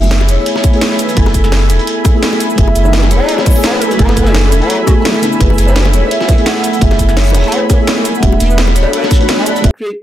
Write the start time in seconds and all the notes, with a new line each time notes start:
Already playing: F#1 A3 B3 E4 G#4 E5 G#5 B5
0.03 cabasa
0.11 snare, closed hi-hat
0.20 snare, high bongo
0.29 E1 C#5, closed hi-hat, cabasa
0.46 closed hi-hat
0.55 snare, high bongo
0.64 kick, closed hi-hat, cabasa
0.71 A3 B3 E4, closed hi-hat
0.76 G#4
0.81 snare, closed hi-hat, cabasa
0.91 snare
0.99 B4, closed hi-hat, cabasa
1.09 closed hi-hat, cabasa
1.15 F#1 A3 B3 E4 A4, kick, closed hi-hat
1.19 G#5
1.26 snare, high bongo
1.34 F#1, kick, closed hi-hat, cabasa
1.44 snare, cabasa
1.52 snare, closed hi-hat
1.70 E1, closed hi-hat, cabasa
1.79 closed hi-hat
1.87 closed hi-hat
2.05 kick, closed hi-hat, high bongo, cabasa
2.12 A3 B3 E4
2.17 G#4
2.23 snare, closed hi-hat, cabasa
2.33 high bongo
2.40 closed hi-hat, cabasa
2.50 cabasa
2.56 F#1 A3 B3 E4 E5, kick, closed hi-hat
2.60 G#4
2.67 high bongo
2.75 F#1, closed hi-hat, cabasa
2.85 cabasa
2.93 snare, closed hi-hat
3.03 snare, high bongo
3.11 E1 C#5, closed hi-hat, cabasa
3.29 closed hi-hat
3.38 snare, high bongo
3.46 kick, closed hi-hat, cabasa
3.53 A3 B3 E4, closed hi-hat
3.58 G#4
3.64 snare, closed hi-hat, cabasa
3.73 snare
3.81 B4, closed hi-hat, cabasa
3.91 closed hi-hat, cabasa
3.97 F#1 A3 B3 E4 A4, kick, closed hi-hat
4.02 G#5
4.09 snare, high bongo
4.17 F#1, kick, closed hi-hat, cabasa
4.27 snare, cabasa
4.35 snare, closed hi-hat
4.52 E1, closed hi-hat, cabasa
4.62 closed hi-hat
4.70 closed hi-hat
4.86 A3 B3 E4 G#4, kick, closed hi-hat, high bongo, cabasa
5.04 A3 B3 E4 G#4, snare, closed hi-hat, cabasa
5.14 high bongo
5.22 A3 B3 E4 A4, closed hi-hat, cabasa
5.32 cabasa
5.38 F#1 A3 B3 E4 B4, kick, closed hi-hat
5.43 G#4
5.50 high bongo
5.58 F#1, closed hi-hat, cabasa
5.68 cabasa
5.76 snare, closed hi-hat
5.85 snare, high bongo
5.93 E1 C#5, closed hi-hat, cabasa
6.11 E5, closed hi-hat
6.21 snare, high bongo
6.29 kick, closed hi-hat, cabasa
6.36 A3 B3 E4, closed hi-hat
6.41 G#4
6.46 F#5, snare, closed hi-hat, cabasa
6.56 snare
6.64 closed hi-hat, cabasa
6.73 closed hi-hat, cabasa
6.79 F#1 A3 B3 E4 E5, kick, closed hi-hat
6.84 G#4
6.91 snare, high bongo
6.99 F#1, kick, closed hi-hat, cabasa
7.09 snare, cabasa
7.16 C#5, snare, closed hi-hat
7.34 E1, closed hi-hat, cabasa
7.44 closed hi-hat
7.52 closed hi-hat
7.70 kick, closed hi-hat, high bongo, cabasa
7.77 A3 B3 E4
7.82 G#4
7.87 snare, closed hi-hat, cabasa
7.97 high bongo
8.05 closed hi-hat, cabasa
8.15 F#5, cabasa
8.20 E1 A3 B3 D4 A4 E5 F#5 B5, kick, closed hi-hat
8.25 F#4
8.32 high bongo
8.40 E1, closed hi-hat, cabasa
8.50 cabasa
8.58 snare, closed hi-hat
8.67 snare, high bongo
8.76 D1 C#5, closed hi-hat, cabasa
8.93 closed hi-hat
9.03 snare, high bongo
9.11 kick, closed hi-hat, cabasa
9.18 A3 B3 D4, closed hi-hat
9.23 F#4
9.29 snare, closed hi-hat, cabasa
9.38 snare
9.46 D5, closed hi-hat, cabasa
9.56 closed hi-hat, cabasa
9.62 E1 A3 B3 D4 E5, kick, closed hi-hat
9.66 F#4